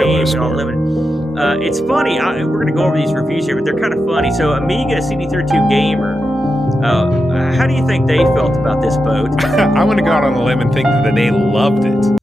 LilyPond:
<<
  \new Staff \with { instrumentName = "Grand piano" } { \time 9/8 \key bes \mixolydian \tempo 4. = 44 << { r2 <ees'' g'' bes'' f'''>2~ <ees'' g'' bes'' f'''>8 | r1 r8 | r2 <d'' aes'' c''' f'''>2~ <d'' aes'' c''' f'''>8 | } \\ { c''4. d''4. ees''4. | f''4. g''4. ees''4. | c''4. d''4. f''4. | } >> }
  \new Staff \with { instrumentName = "Grand piano" } { \clef bass \time 9/8 \key bes \mixolydian ees,16 ees16 bes16 ees16 bes16 ees16 g16 bes16 c'16 bes16 ees16 d16 ees16 g16 f16 g16 bes16 g16 | bes,,16 d16 c'16 d16 c'16 d16 aes16 c'16 d'16 c'16 d16 c16 f,16 c16 c'16 c16 c'16 c16 | bes,,16 d16 c'16 d16 c'16 d16 aes16 c'16 d'16 c'16 d16 c16 d16 aes16 g16 aes16 c'16 aes16 | }
>>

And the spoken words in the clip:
game low on score. Lemon. Uh, it's funny. I, we're going to go over these reviews here, but they're kind of funny. So, Amiga CD32 Gamer, uh, how do you think they felt about this boat? I'm going to go out on a limb and think that they loved it.